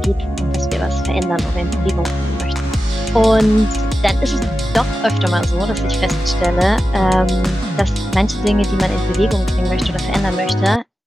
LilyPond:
<<
  \new Staff \with { instrumentName = "Analog synth pad" } { \time 4/4 \key cis \mixolydian \tempo 4 = 89 << { <gis cis' eis' eis''>1 | <gis cis' eis' eis''>1~ | <gis cis' eis' eis''>1 | <b dis' fis' fis''>1 | } \\ { cis''1 | cis''1 | b'1 | cis''1 | } >> }
  \new Staff \with { instrumentName = "Detuned saw bass" } { \clef bass \time 4/4 \key cis \mixolydian cis,8 cis,8 cis,8 cis,16 r16 cis,16 cis,16 cis,16 cis,16 cis,8 cis,8 | gis,,8 gis,,8 gis,,8 gis,,16 r16 gis,,16 gis,,16 gis,,16 gis,,16 gis,,16 r16 gis,8 | gis,,8 gis,,8 gis,,8 gis,,16 r16 gis,,16 gis,,16 gis,,16 gis,,16 gis,,16 r16 gis,8 | gis,,8 gis,,8 gis,,8 gis,,16 r16 gis,,16 gis,,16 gis,,16 gis,,16 gis,,16 r16 gis,8 | }
  \new DrumStaff \with { instrumentName = "Drums" } \drummode { \time 4/4 <hh bd>8 <hh toml>16 hh16 <hh sn>8 hh16 hh16 <hh bd sn>8 <hh toml>16 hh16 <hc hh>8 hh16 <hc hh>16 | <cymc hh bd tamb>16 tamb16 hh16 <hh tamb>16 <hc hh sn tamb>16 tamb16 hh16 <hh bd tamb>16 <hh bd tamb>16 tamb16 <hh bd sn toml>16 <hh tamb>16 <hc hh sn tamb>16 tamb16 hh16 <hh tamb>16 | <hh bd tamb>16 tamb16 hh16 <hh tamb>16 <hc hh sn tamb>16 tamb16 hh16 <hh bd tamb>16 <hh bd tamb>16 <tamb toml>16 hh16 <hh tamb>16 <hc hh sn tamb>16 <tamb toml>16 <hh bd>16 <hh tamb>16 | <hh bd tamb>16 tamb16 hh16 <hh tamb>16 <hc hh sn tamb>16 tamb16 hh16 <hh bd tamb>16 <hh bd tamb>16 tamb16 <hh bd sn toml>16 <hh tamb>16 <hc hh sn tamb>16 tamb16 hh16 <hh tamb>16 | }
>>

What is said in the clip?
geht, dass wir was verändern oder in Bewegung bringen möchten. Und dann ist es doch öfter mal so, dass ich feststelle, ähm, dass manche Dinge, die man in Bewegung bringen möchte oder verändern möchte,